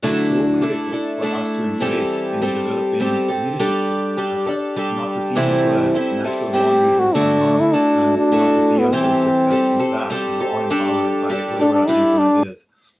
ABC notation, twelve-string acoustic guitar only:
X:1
M:3/4
L:1/8
Q:1/4=101
K:Dmix
V:1 name="Twelve-string acoustic guitar"
[D,F,A,DEA]2 [A,DEA] [A,DEA] [A,DEA]2 | [E,G,CGA]2 [G,CGA]2 [G,CGA] [CGA] | [G,DGA]2 [G,DGA] [DGA] [G,DGA]2 | [C,E,G,CEA]2 [G,CEA] [G,CEA] [G,CEA]2 |
[D,A,EFA]2 [A,EFA]2 [A,EFA]2 | [E,G,CGA]2 [G,CGA] [CGA] [G,CGA] [CGA] | [G,DGA]2 [G,DGA] [DGA] [G,DGA]2 |]